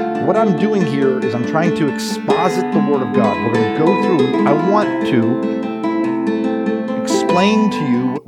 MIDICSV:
0, 0, Header, 1, 2, 480
1, 0, Start_track
1, 0, Key_signature, 0, "minor"
1, 0, Tempo, 647948
1, 1700, Tempo, 628931
1, 1701, Time_signature, 4, 2, 24, 8
1, 6192, End_track
2, 0, Start_track
2, 0, Title_t, "Nylon-string guitar"
2, 0, Program_c, 0, 24
2, 0, Note_on_c, 0, 50, 80
2, 0, Note_on_c, 0, 57, 64
2, 0, Note_on_c, 0, 65, 92
2, 110, Note_on_c, 0, 62, 67
2, 254, Note_off_c, 0, 57, 0
2, 263, Note_on_c, 0, 57, 61
2, 418, Note_off_c, 0, 62, 0
2, 427, Note_on_c, 0, 62, 63
2, 588, Note_off_c, 0, 57, 0
2, 596, Note_on_c, 0, 57, 70
2, 720, Note_off_c, 0, 50, 0
2, 746, Note_off_c, 0, 62, 0
2, 755, Note_on_c, 0, 62, 65
2, 895, Note_off_c, 0, 57, 0
2, 904, Note_on_c, 0, 57, 71
2, 1055, Note_off_c, 0, 62, 0
2, 1064, Note_on_c, 0, 62, 64
2, 1215, Note_off_c, 0, 57, 0
2, 1223, Note_on_c, 0, 57, 62
2, 1382, Note_off_c, 0, 62, 0
2, 1391, Note_on_c, 0, 62, 66
2, 1429, Note_off_c, 0, 65, 0
2, 1548, Note_off_c, 0, 57, 0
2, 1557, Note_on_c, 0, 57, 61
2, 1703, Note_on_c, 0, 68, 102
2, 1708, Note_off_c, 0, 62, 0
2, 1708, Note_on_c, 0, 50, 87
2, 1710, Note_off_c, 0, 57, 0
2, 1858, Note_on_c, 0, 59, 60
2, 2026, Note_on_c, 0, 56, 64
2, 2180, Note_off_c, 0, 59, 0
2, 2189, Note_on_c, 0, 59, 59
2, 2337, Note_off_c, 0, 56, 0
2, 2346, Note_on_c, 0, 56, 64
2, 2387, Note_off_c, 0, 68, 0
2, 2421, Note_on_c, 0, 71, 103
2, 2496, Note_on_c, 0, 64, 73
2, 2630, Note_off_c, 0, 50, 0
2, 2648, Note_off_c, 0, 71, 0
2, 2654, Note_on_c, 0, 50, 77
2, 2654, Note_on_c, 0, 69, 105
2, 2803, Note_off_c, 0, 59, 0
2, 2812, Note_on_c, 0, 59, 64
2, 2888, Note_off_c, 0, 69, 0
2, 2898, Note_on_c, 0, 71, 93
2, 2979, Note_off_c, 0, 56, 0
2, 2988, Note_on_c, 0, 56, 59
2, 3021, Note_off_c, 0, 71, 0
2, 3026, Note_on_c, 0, 69, 100
2, 3133, Note_off_c, 0, 59, 0
2, 3142, Note_off_c, 0, 69, 0
2, 3142, Note_on_c, 0, 59, 63
2, 3145, Note_on_c, 0, 68, 101
2, 3224, Note_off_c, 0, 64, 0
2, 3253, Note_off_c, 0, 68, 0
2, 3257, Note_on_c, 0, 64, 87
2, 3286, Note_off_c, 0, 56, 0
2, 3295, Note_on_c, 0, 56, 71
2, 3360, Note_on_c, 0, 65, 90
2, 3379, Note_off_c, 0, 64, 0
2, 3452, Note_on_c, 0, 64, 62
2, 3591, Note_off_c, 0, 50, 0
2, 3599, Note_off_c, 0, 65, 0
2, 3616, Note_off_c, 0, 64, 0
2, 3617, Note_off_c, 0, 56, 0
2, 3620, Note_off_c, 0, 59, 0
2, 3623, Note_on_c, 0, 48, 84
2, 3629, Note_on_c, 0, 64, 85
2, 3773, Note_on_c, 0, 57, 66
2, 3935, Note_on_c, 0, 60, 60
2, 4080, Note_off_c, 0, 57, 0
2, 4089, Note_on_c, 0, 57, 55
2, 4233, Note_off_c, 0, 60, 0
2, 4242, Note_on_c, 0, 60, 63
2, 4392, Note_off_c, 0, 64, 0
2, 4401, Note_on_c, 0, 64, 64
2, 4539, Note_off_c, 0, 48, 0
2, 4558, Note_on_c, 0, 48, 66
2, 4721, Note_off_c, 0, 57, 0
2, 4730, Note_on_c, 0, 57, 67
2, 4853, Note_off_c, 0, 60, 0
2, 4863, Note_on_c, 0, 60, 63
2, 5023, Note_off_c, 0, 57, 0
2, 5032, Note_on_c, 0, 57, 58
2, 5122, Note_off_c, 0, 64, 0
2, 5189, Note_off_c, 0, 60, 0
2, 5198, Note_on_c, 0, 60, 59
2, 5365, Note_on_c, 0, 64, 62
2, 5396, Note_on_c, 0, 67, 87
2, 5495, Note_off_c, 0, 48, 0
2, 5508, Note_off_c, 0, 64, 0
2, 5510, Note_on_c, 0, 43, 83
2, 5511, Note_on_c, 0, 71, 106
2, 5522, Note_off_c, 0, 57, 0
2, 5523, Note_off_c, 0, 67, 0
2, 5525, Note_off_c, 0, 60, 0
2, 5677, Note_on_c, 0, 59, 67
2, 5832, Note_on_c, 0, 50, 62
2, 5998, Note_off_c, 0, 59, 0
2, 6007, Note_on_c, 0, 59, 55
2, 6164, Note_off_c, 0, 50, 0
2, 6192, Note_off_c, 0, 43, 0
2, 6192, Note_off_c, 0, 59, 0
2, 6192, Note_off_c, 0, 71, 0
2, 6192, End_track
0, 0, End_of_file